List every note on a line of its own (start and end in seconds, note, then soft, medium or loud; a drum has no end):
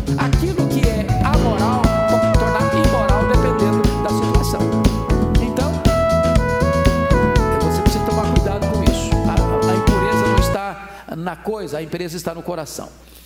0.00 0.55 C#3 medium
0.00 0.55 E3 medium
0.00 0.56 G#3 medium
0.00 0.56 B3 medium
0.00 0.56 C#4 medium
0.07 0.16 C#3 medium
0.07 closed hi-hat medium
0.07 tambourine medium
0.07 low conga medium
0.20 0.28 C#3 loud
0.20 snare soft
0.20 closed hi-hat soft
0.33 0.49 C#2 loud
0.33 kick loud
0.33 closed hi-hat medium
0.33 tambourine medium
0.33 muted conga medium
0.46 closed hi-hat soft
0.46 tambourine soft
0.58 1.33 C#3 medium
0.58 0.66 C#3 medium
0.58 1.31 E3 medium
0.58 1.34 G#3 medium
0.58 1.32 B3 soft
0.58 1.34 E4 medium
0.58 0.82 C#5 medium
0.58 closed hi-hat medium
0.58 tambourine soft
0.58 muted conga soft
0.70 0.79 C#3 medium
0.70 closed hi-hat soft
0.70 tambourine soft
0.83 0.99 C#2 medium
0.83 1.07 E5 medium
0.83 kick loud
0.83 snare soft
0.83 tambourine medium
0.83 high conga medium
0.96 high tom medium
1.08 1.24 G#1 medium
1.08 1.32 F#5 medium
1.08 mid tom medium
1.08 tambourine soft
1.21 floor tom medium
1.21 tambourine soft
1.21 high conga medium
1.32 1.50 A1 loud
1.32 3.30 E3 medium
1.32 3.30 A3 medium
1.32 10.54 A3 medium
1.32 3.30 B3 medium
1.32 3.31 C#4 medium
1.32 1.41 F#4 medium
1.32 5.07 G#5 medium
1.32 10.54 B5 medium
1.32 5.07 C#6 medium
1.32 kick medium
1.32 crash medium
1.32 tambourine medium
1.32 muted conga medium
1.41 3.34 G#4 medium
1.58 1.75 A2 medium
1.58 closed hi-hat medium
1.58 tambourine medium
1.72 closed hi-hat medium
1.84 2.00 A1 loud
1.84 2.36 E5 loud
1.84 kick loud
1.84 snare loud
1.84 tambourine loud
1.84 high conga medium
1.98 closed hi-hat soft
2.08 2.17 A2 loud
2.08 closed hi-hat medium
2.08 tambourine medium
2.22 2.30 A2 medium
2.22 snare soft
2.22 closed hi-hat soft
2.34 2.50 A1 loud
2.34 2.61 B4 loud
2.34 kick loud
2.34 closed hi-hat medium
2.34 tambourine medium
2.34 muted conga medium
2.47 tambourine soft
2.59 2.67 A2 medium
2.59 3.11 C#5 loud
2.59 closed hi-hat medium
2.59 tambourine soft
2.59 muted conga soft
2.59 low conga medium
2.71 2.80 A2 medium
2.71 closed hi-hat medium
2.71 tambourine soft
2.84 3.00 A1 loud
2.84 kick loud
2.84 snare loud
2.84 tambourine medium
2.84 high conga medium
2.97 closed hi-hat soft
3.08 3.25 G#1 medium
3.08 3.37 B4 medium
3.08 kick loud
3.08 open hi-hat soft
3.08 tambourine medium
3.21 closed hi-hat soft
3.21 high conga medium
3.34 3.50 A1 loud
3.34 4.57 E3 medium
3.34 4.57 A3 medium
3.34 4.58 B3 medium
3.34 4.58 C#4 medium
3.34 4.58 G#4 medium
3.34 3.61 A4 medium
3.34 kick loud
3.34 closed hi-hat medium
3.34 tambourine medium
3.34 muted conga medium
3.59 3.76 A2 loud
3.59 4.60 G#4 medium
3.59 closed hi-hat medium
3.59 tambourine medium
3.73 closed hi-hat medium
3.84 4.00 A1 loud
3.84 kick loud
3.84 snare loud
3.84 tambourine loud
3.84 high conga medium
4.08 4.18 A2 medium
4.08 closed hi-hat medium
4.08 tambourine medium
4.22 4.30 A2 loud
4.22 snare soft
4.22 closed hi-hat medium
4.22 tambourine soft
4.34 4.51 A1 loud
4.34 kick loud
4.34 closed hi-hat medium
4.34 tambourine medium
4.34 muted conga medium
4.59 4.67 A2 medium
4.59 5.07 E3 medium
4.59 5.08 A3 medium
4.59 5.08 B3 medium
4.59 5.11 C#4 medium
4.59 5.11 G#4 medium
4.59 closed hi-hat medium
4.59 tambourine soft
4.59 muted conga soft
4.72 4.80 A2 medium
4.72 closed hi-hat soft
4.84 5.01 A1 medium
4.84 kick loud
4.84 snare loud
4.84 tambourine loud
4.84 high conga medium
5.08 5.42 E1 loud
5.08 7.06 E3 medium
5.08 7.06 A3 medium
5.08 7.07 B3 medium
5.08 7.07 D4 medium
5.08 7.07 F#4 medium
5.08 9.32 E5 medium
5.08 kick medium
5.08 open hi-hat soft
5.08 tambourine medium
5.22 closed hi-hat soft
5.22 high conga loud
5.35 kick loud
5.35 closed hi-hat medium
5.35 tambourine medium
5.35 muted conga medium
5.47 closed hi-hat soft
5.60 5.76 E2 medium
5.60 closed hi-hat medium
5.60 tambourine medium
5.73 closed hi-hat soft
5.85 6.01 E1 loud
5.85 6.39 E5 loud
5.85 kick loud
5.85 snare loud
5.85 tambourine loud
5.85 high conga medium
5.99 closed hi-hat soft
6.09 6.19 E2 medium
6.09 closed hi-hat medium
6.09 tambourine medium
6.23 6.32 E2 loud
6.23 snare soft
6.23 closed hi-hat medium
6.23 tambourine soft
6.35 6.52 E1 loud
6.35 6.64 B4 loud
6.35 kick loud
6.35 closed hi-hat medium
6.35 tambourine medium
6.35 muted conga medium
6.48 closed hi-hat soft
6.48 tambourine soft
6.60 6.69 E2 loud
6.60 7.15 C#5 loud
6.60 closed hi-hat medium
6.60 tambourine soft
6.60 muted conga medium
6.60 low conga medium
6.73 6.82 E2 medium
6.73 closed hi-hat medium
6.73 tambourine soft
6.85 7.02 E2 loud
6.85 kick loud
6.85 snare loud
6.85 tambourine medium
6.85 high conga medium
7.10 7.27 D#1 loud
7.10 9.07 E3 medium
7.10 9.08 A3 medium
7.10 8.83 B3 medium
7.10 8.84 D4 medium
7.10 8.84 F#4 medium
7.10 7.41 B4 loud
7.10 kick medium
7.10 open hi-hat soft
7.10 tambourine soft
7.23 closed hi-hat soft
7.23 high conga medium
7.35 7.52 E1 loud
7.35 7.64 A4 medium
7.35 kick loud
7.35 closed hi-hat medium
7.35 tambourine medium
7.35 muted conga soft
7.60 7.77 E2 loud
7.60 8.62 G#4 medium
7.60 closed hi-hat medium
7.60 tambourine medium
7.60 muted conga soft
7.74 closed hi-hat soft
7.86 8.02 E1 loud
7.86 kick loud
7.86 snare loud
7.86 tambourine loud
7.86 high conga medium
8.00 closed hi-hat soft
8.10 8.19 E2 loud
8.10 closed hi-hat medium
8.10 tambourine medium
8.23 8.31 E2 loud
8.23 snare soft
8.23 closed hi-hat soft
8.36 8.52 E1 loud
8.36 kick loud
8.36 closed hi-hat medium
8.36 tambourine medium
8.36 muted conga medium
8.61 8.69 E2 medium
8.61 8.85 D5 medium
8.61 closed hi-hat medium
8.61 tambourine medium
8.61 muted conga soft
8.74 8.82 E2 medium
8.74 closed hi-hat medium
8.74 tambourine soft
8.86 9.02 E1 medium
8.86 9.10 B3 medium
8.86 9.10 E4 medium
8.86 9.10 E5 medium
8.86 kick loud
8.86 snare loud
8.86 tambourine medium
8.86 high conga medium
9.00 closed hi-hat soft
9.11 9.28 G#1 loud
9.11 9.59 E4 medium
9.11 9.37 A4 medium
9.11 9.35 G#5 medium
9.11 kick medium
9.11 open hi-hat medium
9.11 tambourine medium
9.24 closed hi-hat soft
9.24 tambourine soft
9.24 high conga medium
9.36 9.53 A1 loud
9.36 10.54 E3 medium
9.36 10.54 A3 medium
9.36 10.54 B3 medium
9.36 10.54 C#4 medium
9.36 10.54 A4 medium
9.36 10.54 G#5 medium
9.36 10.54 C#6 medium
9.36 kick loud
9.36 closed hi-hat medium
9.36 tambourine medium
9.36 muted conga medium
9.40 9.90 A4 medium
9.62 9.78 A2 medium
9.62 closed hi-hat medium
9.62 tambourine medium
9.76 closed hi-hat medium
9.87 10.03 A1 loud
9.87 10.40 B4 loud
9.87 kick loud
9.87 snare loud
9.87 tambourine loud
9.87 high conga medium
10.12 10.20 A2 medium
10.12 closed hi-hat medium
10.12 tambourine medium
10.25 10.33 A2 loud
10.25 snare soft
10.25 closed hi-hat soft
10.25 tambourine soft
10.37 10.53 A1 loud
10.37 10.54 C#5 loud
10.37 kick loud
10.37 closed hi-hat medium
10.37 tambourine medium
10.37 muted conga medium
10.51 closed hi-hat soft